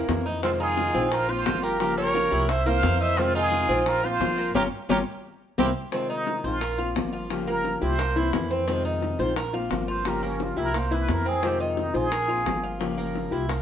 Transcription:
Already playing: cuban tres A#3
0.08 upright bass F2, nylon-string guitar E3 A#3 C4 E4, high bongo, low bongo
0.26 cuban tres D#4, high bongo
0.42 nylon-string guitar C3 D#3 G#3 C4 F4, cuban tres C4, trumpet C4, muted trumpet F4, high bongo
0.60 cuban tres D#4, trumpet F4, muted trumpet G#4, high bongo
0.77 high bongo
0.94 upright bass A#1, nylon-string guitar D#3 G#3 C4 F4, cuban tres C4, high bongo
1.11 trumpet F4, muted trumpet A#4, muted nylon-string guitar stroke, high bongo
1.28 nylon-string guitar A#3 C4 F4, cuban tres F4, trumpet F4, muted trumpet C5, high bongo
1.45 upright bass G1, nylon-string guitar F3 A#3 C4 F4, high bongo, low bongo
1.63 cuban tres A#3, trumpet G4, muted trumpet A#4
1.80 nylon-string guitar C#3 F3 A#3 F4 G4, trumpet G4, muted trumpet A#4, high bongo
1.97 cuban tres C#4, trumpet A#4, muted trumpet C#5, high bongo
2.15 cuban tres A#3, high bongo
2.31 upright bass C2, nylon-string guitar F3 A#3 F4 G4, cuban tres E4
2.48 trumpet C5, muted trumpet E5, muted nylon-string guitar stroke, high bongo
2.65 nylon-string guitar E3 A#3 C4 E4, cuban tres A#3, trumpet C5, muted trumpet F5, high bongo
2.83 upright bass F2, nylon-string guitar E3 A#3 C4 E4, high bongo, low bongo
3.00 cuban tres D#4, trumpet C5, muted trumpet E5, high bongo
3.17 nylon-string guitar C3 D#3 G#3 C4 F4, cuban tres C4, trumpet C4, muted trumpet F4, high bongo
3.35 cuban tres D#4, trumpet F4, muted trumpet G#4, high bongo
3.52 high bongo
3.69 upright bass A#1, nylon-string guitar D#3 G#3 C4 F4, cuban tres C4, high bongo
3.86 trumpet F4, muted trumpet A#4, muted nylon-string guitar stroke, high bongo
4.03 nylon-string guitar A#3 C4 F4, trumpet F4, cuban tres F4, muted trumpet C5, high bongo
4.20 upright bass G1, nylon-string guitar F3 A#3 C4 F4, high bongo, low bongo
4.38 cuban tres A#3
4.54 upright bass G1, nylon-string guitar G3 A#3 C#4, cuban tres C#4 F4 G4, trumpet G4, muted trumpet A#4, low bongo
4.89 upright bass G1, nylon-string guitar G3 A#3 C#4, cuban tres C#4 F4 G4, trumpet G4, muted trumpet A#4, low bongo
5.58 upright bass C2, nylon-string guitar G3 A#3 C4, cuban tres A#3 C4 E4, trumpet G4, muted trumpet C5, low bongo
5.92 nylon-string guitar C3 D#3 G#3 C4 F4, cuban tres C4, high bongo
6.10 cuban tres D#4, muted trumpet D#4, high bongo
6.27 high bongo
6.44 upright bass A#1, nylon-string guitar D#3 G#3 C4 F4, muted trumpet F4, cuban tres C5, high bongo
6.61 cuban tres A#4, muted nylon-string guitar stroke, high bongo
6.78 nylon-string guitar A#3 C4 F4, cuban tres F4, high bongo
6.95 upright bass G1, nylon-string guitar F3 A#3 C4 F4, high bongo, low bongo
7.13 cuban tres F4
7.30 nylon-string guitar C#3 F3 A#3 F4 G4, high bongo
7.48 cuban tres A#3, muted trumpet A#4, high bongo
7.65 high bongo
7.81 upright bass C2, nylon-string guitar F3 A#3 F4 G4, cuban tres E4, muted trumpet C5
7.99 cuban tres A#3, muted nylon-string guitar stroke, high bongo
8.16 nylon-string guitar E3 A#3 C4 E4, cuban tres E4, high bongo
8.33 upright bass F2, nylon-string guitar E3 A#3 C4 E4, high bongo, low bongo
8.50 cuban tres C4, high bongo
8.67 nylon-string guitar C3 D#3 G#3 C4 F4, cuban tres C4, high bongo
8.85 cuban tres D#4, high bongo
9.02 high bongo
9.19 upright bass A#1, nylon-string guitar D#3 G#3 C4 F4, cuban tres C5, high bongo
9.36 cuban tres A#4, muted nylon-string guitar stroke, high bongo
9.53 nylon-string guitar A#3 C4 F4, cuban tres F4, high bongo
9.70 upright bass G1, nylon-string guitar F3 A#3 C4 F4, high bongo, low bongo
9.88 cuban tres F4, muted trumpet C5
10.04 nylon-string guitar C#3 F3 A#3 F4 G4, muted trumpet A#4, high bongo
10.23 cuban tres A#3, muted trumpet C#4, high bongo
10.40 muted trumpet F4, high bongo
10.56 upright bass C2, nylon-string guitar F3 A#3 F4 G4, cuban tres E4, muted trumpet A#4
10.73 cuban tres A#3, muted nylon-string guitar stroke, high bongo
10.78 muted trumpet C5
10.91 nylon-string guitar E3 A#3 C4 E4, cuban tres E4, muted trumpet B4, high bongo
11.08 upright bass F2, nylon-string guitar E3 A#3 C4 E4, high bongo, low bongo
11.13 muted trumpet A#4
11.26 cuban tres C4, muted trumpet G#4, high bongo
11.42 nylon-string guitar C3 D#3 G#3 C4 F4, cuban tres C4, muted trumpet G4, high bongo
11.60 muted trumpet C4, cuban tres D#4, high bongo
11.77 muted trumpet D#4, high bongo
11.94 upright bass A#1, nylon-string guitar D#3 G#3 C4 F4, muted trumpet G#4, cuban tres C5, high bongo
12.11 cuban tres A#4, muted nylon-string guitar stroke, high bongo
12.28 nylon-string guitar A#3 C4 F4, cuban tres F4, high bongo
12.45 upright bass G1, nylon-string guitar F3 A#3 C4 F4, high bongo, low bongo
12.63 cuban tres F4
12.79 nylon-string guitar C#3 F3 A#3 F4 G4, high bongo
12.98 cuban tres A#3, high bongo
13.15 high bongo
13.31 upright bass C2, nylon-string guitar F3 A#3 F4 G4, cuban tres E4
13.49 cuban tres A#3, muted nylon-string guitar stroke, high bongo

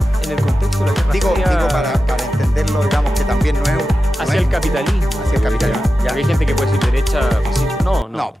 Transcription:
Already playing: ambient pad G4 D5 A#5, downlifter
0.00 shaker
0.14 synth pluck A3, shaker
0.24 synth pluck G3, closed hi-hat, shaker
0.38 sub bass G2, synth pluck G3, mid tom, percussion blips, shaker
0.48 synth pluck A3, kick, percussion blips, shaker
0.62 synth pluck G3, shaker
0.73 synth pluck G3, closed hi-hat, shaker
0.87 synth pluck A3, shaker
0.97 synth pluck G3, kick, clap, shaker
1.11 synth pluck G3, shaker
1.21 sub bass F1, synth pluck A3, closed hi-hat, percussion blips, shaker
1.35 sub bass G1, synth pluck G3, percussion blips, shaker
1.46 synth pluck G3, kick, shaker
1.59 synth pluck A3, shaker
1.70 sub bass G1, synth pluck G3, closed hi-hat, mid tom, shaker
1.84 synth pluck G3, shaker
1.95 sub bass G1, synth pluck A3, kick, shaker
2.09 synth pluck G3, percussion blips, shaker
2.19 synth pluck G3, closed hi-hat, percussion blips, shaker
2.33 sub bass G2, synth pluck A3, mid tom, shaker
2.43 synth pluck G3, kick, shaker
2.58 synth pluck G3, shaker
2.68 synth pluck A3, closed hi-hat, shaker
2.81 synth pluck G3, shaker
2.92 synth pluck G3, kick, clap, percussion blips, shaker
3.06 synth pluck A3, percussion blips, shaker
3.16 sub bass F1, synth pluck G3, closed hi-hat, shaker
3.31 sub bass G1, synth pluck G3, shaker
3.41 synth pluck A3, kick, shaker
3.55 synth pluck G3, shaker
3.65 sub bass G1, synth pluck G3, closed hi-hat, mid tom, shaker
3.80 synth pluck A3, percussion blips, shaker
3.89 sub bass G1, synth pluck G3, kick, percussion blips, shaker
4.04 synth pluck G3, shaker
4.14 synth pluck A3, closed hi-hat, shaker
4.28 sub bass G2, synth pluck G3, mid tom, shaker
4.38 synth pluck G3, kick, shaker
4.53 sub bass G1, synth pluck A3, shaker
4.63 sub bass F1, synth pluck F3, closed hi-hat, percussion blips, shaker
4.77 synth pluck G3, percussion blips, shaker
4.87 kick, clap, shaker
5.01 synth pluck G3, shaker
5.12 synth pluck D3, closed hi-hat, shaker
5.26 sub bass A#1, shaker
5.36 synth pluck A3, kick, shaker
5.49 synth pluck G4, shaker
5.60 sub bass G1, synth pluck G3, closed hi-hat, mid tom, percussion blips, shaker
5.74 synth pluck A3, percussion blips, shaker
5.84 sub bass G1, synth pluck G4, kick, shaker
5.99 synth pluck G3, shaker
6.09 synth pluck A3, closed hi-hat, shaker
6.23 sub bass G2, synth pluck G4, mid tom, shaker
6.34 synth pluck G3, kick, shaker
6.48 synth pluck A3, percussion blips, shaker
6.57 synth pluck G4, closed hi-hat, percussion blips, shaker
6.72 synth pluck G3, shaker
6.82 synth pluck A3, kick, clap, shaker
6.96 synth pluck G4, shaker
7.07 sub bass F1, synth pluck G3, closed hi-hat, shaker
7.21 sub bass G1, synth pluck A3, shaker
7.31 synth pluck G4, kick, percussion blips, shaker
7.45 synth pluck G3, percussion blips, shaker
7.56 sub bass G1, synth pluck A3, closed hi-hat, mid tom, shaker
7.70 synth pluck G4, shaker
7.80 sub bass G1, synth pluck G3, kick, shaker
7.94 synth pluck A3, shaker

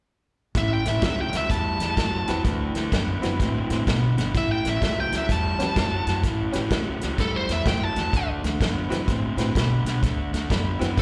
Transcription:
0.55 upright bass A1, overdriven electric guitar A2 E3, lead electric guitar E5, kick, snare, closed hi-hat
0.73 lead electric guitar G5
0.85 upright bass A1, overdriven electric guitar A2 E3, lead electric guitar E5, snare, closed hi-hat
1.02 upright bass C#2, overdriven electric guitar A2 F#3, lead electric guitar E5, kick, snare, closed hi-hat
1.21 lead electric guitar G5
1.32 upright bass C#2, overdriven electric guitar A2 F#3, snare, closed hi-hat
1.37 lead electric guitar E5
1.50 upright bass E2, overdriven electric guitar A2 G3, lead electric guitar A5, kick, snare, closed hi-hat
1.80 upright bass E2, overdriven electric guitar A2 G3, snare, closed hi-hat
1.97 upright bass F#2, overdriven electric guitar A2 F#3, kick, snare, closed hi-hat
2.27 upright bass E2, overdriven electric guitar A2 F#3, honky-tonk piano C4 E4 F#4 B4, snare, closed hi-hat
2.45 upright bass D2, overdriven electric guitar D3 A3, kick, snare, closed hi-hat
2.75 upright bass D2, overdriven electric guitar D3 A3, snare, closed hi-hat
2.92 upright bass F#2, overdriven electric guitar D3 B3, kick, snare, closed hi-hat
3.21 upright bass F#2, overdriven electric guitar D3 B3, honky-tonk piano C4 E4 F#4 B4, snare, closed hi-hat
3.40 upright bass A2, overdriven electric guitar D3 C4, kick, snare, closed hi-hat
3.70 upright bass A2, overdriven electric guitar D3 C4, snare, closed hi-hat
3.87 upright bass B2, overdriven electric guitar D3 B3, kick, snare, closed hi-hat
4.17 upright bass G1, overdriven electric guitar D3 B3, snare, closed hi-hat
4.35 upright bass A1, overdriven electric guitar A2 E3, lead electric guitar E5, kick, snare, closed hi-hat
4.52 lead electric guitar G5
4.65 upright bass A1, overdriven electric guitar A2 E3, snare, closed hi-hat
4.69 lead electric guitar E5
4.81 upright bass C#2, overdriven electric guitar A2 F#3, kick, snare, closed hi-hat
4.85 lead electric guitar E5
5.00 lead electric guitar G5
5.12 upright bass C#2, overdriven electric guitar A2 F#3, snare, closed hi-hat
5.18 lead electric guitar E5
5.29 upright bass E2, overdriven electric guitar A2 G3, lead electric guitar A5, kick, snare, closed hi-hat
5.59 upright bass E2, overdriven electric guitar A2 G3, honky-tonk piano C#4 F#4 G4 B4, snare, closed hi-hat
5.76 upright bass F#2, overdriven electric guitar A2 F#3, kick, snare, closed hi-hat
6.07 upright bass F#2, overdriven electric guitar A2 F#3, snare, closed hi-hat
6.23 upright bass A1, overdriven electric guitar A2 E3, kick, snare, closed hi-hat
6.52 upright bass A1, overdriven electric guitar A2 E3, honky-tonk piano C#4 F#4 G4 B4, snare, closed hi-hat
6.70 upright bass C#2, overdriven electric guitar A2 F#3, kick, snare, closed hi-hat
7.01 upright bass C#2, overdriven electric guitar A2 F#3, snare, closed hi-hat
7.18 upright bass E2, overdriven electric guitar A2 G3, lead electric guitar A4, kick, snare, closed hi-hat
7.36 lead electric guitar C5
7.49 upright bass E2, overdriven electric guitar A2 G3, lead electric guitar E5, snare, closed hi-hat
7.66 upright bass F#2, overdriven electric guitar A2 F#3, lead electric guitar G5, kick, snare, closed hi-hat
7.84 lead electric guitar A5
7.96 upright bass E2, overdriven electric guitar A2 F#3, snare, closed hi-hat
8.13 upright bass D2, overdriven electric guitar D3 A3, kick, snare, closed hi-hat
8.43 upright bass D2, overdriven electric guitar D3 A3, snare, closed hi-hat
8.61 upright bass F#2, overdriven electric guitar D3 B3, kick, snare, closed hi-hat
8.89 upright bass F#2, overdriven electric guitar D3 B3, honky-tonk piano C4 E4 F#4 B4, snare, closed hi-hat
9.08 upright bass A2, overdriven electric guitar D3 C4, kick, snare, closed hi-hat
9.36 upright bass A2, overdriven electric guitar D3 C4, honky-tonk piano C4 E4 F#4 B4, snare, closed hi-hat
9.55 upright bass B2, overdriven electric guitar D3 B3, kick, snare, closed hi-hat
9.85 upright bass B2, overdriven electric guitar D3 B3, snare, closed hi-hat
10.03 upright bass D2, overdriven electric guitar D3 A3, kick, snare, closed hi-hat
10.33 upright bass D2, overdriven electric guitar D3 A3, snare, closed hi-hat
10.50 upright bass F#2, overdriven electric guitar D3 B3, kick, snare, closed hi-hat
10.79 upright bass F#2, overdriven electric guitar D3 B3, honky-tonk piano C4 E4 F#4 B4, snare, closed hi-hat
10.97 upright bass A2, overdriven electric guitar D3 C4, kick, closed hi-hat

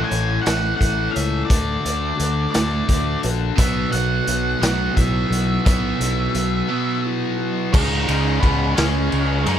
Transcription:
Already playing: overdriven electric guitar A2 E3 A3, clean electric guitar A3
0.04 lead electric guitar G#5
0.10 fingered electric bass A1, clean electric guitar C#5, closed hi-hat
0.41 overdriven electric guitar A3, lead electric guitar F#5
0.46 fingered electric bass A1, overdriven electric guitar A2 E3, clean electric guitar E4, snare, closed hi-hat
0.76 clean electric guitar A4, lead electric guitar F#5
0.81 fingered electric bass A1, kick, closed hi-hat
1.11 clean electric guitar C#5, lead electric guitar E5
1.16 fingered electric bass C#2, closed hi-hat
1.45 lead electric guitar D5
1.49 fingered electric bass D2, clean electric guitar D3, overdriven electric guitar D3 A3 D4, kick, closed hi-hat
1.85 fingered electric bass D2, closed hi-hat
2.17 fingered electric bass D2, clean electric guitar F#4, closed hi-hat
2.51 clean electric guitar A3, overdriven electric guitar D4, lead electric guitar D5, closed hi-hat
2.55 fingered electric bass D2, overdriven electric guitar D3 A3, snare
2.88 fingered electric bass D2, clean electric guitar D4, kick, closed hi-hat
3.23 fingered electric bass A#1, clean electric guitar F#4, closed hi-hat
3.57 fingered electric bass B1, clean electric guitar B2, overdriven electric guitar B2 F#3 B3, lead electric guitar E5, kick, closed hi-hat
3.92 fingered electric bass B1, lead electric guitar F#5, closed hi-hat
4.27 fingered electric bass B1, clean electric guitar F#4, closed hi-hat
4.62 fingered electric bass B1, overdriven electric guitar B2 F#3 B3, clean electric guitar B3, lead electric guitar F#5, snare, closed hi-hat
4.96 fingered electric bass B1, clean electric guitar E4, lead electric guitar E5, kick, closed hi-hat
5.31 fingered electric bass B1, clean electric guitar F#4, closed hi-hat
5.65 fingered electric bass B1, overdriven electric guitar B2 F#3 B3, clean electric guitar B2, lead electric guitar E5, kick, closed hi-hat
6.00 fingered electric bass B1, closed hi-hat
6.35 fingered electric bass B1, clean electric guitar F#4, closed hi-hat
6.69 overdriven electric guitar B2 F#3 B3, clean electric guitar B3
7.06 clean electric guitar E4
7.38 clean electric guitar F#4
7.73 fingered electric bass C#2, overdriven electric guitar C#3 G#3 C#4, lead electric guitar D#4 D#5, kick, crash
8.08 fingered electric bass C#2, overdriven electric guitar C#3 G#3 C#4, ride
8.39 fingered electric bass C#2, overdriven electric guitar C#3 G#3 C#4, lead electric guitar B3 B4, kick, ride
8.74 fingered electric bass C#2, overdriven electric guitar C#3 G#3 C#4, lead electric guitar C#4 C#5, ride
8.78 snare
9.12 fingered electric bass C#2, ride
9.45 fingered electric bass F#2, overdriven electric guitar C#3 G#3 C#4, lead electric guitar D#4 D#5, ride

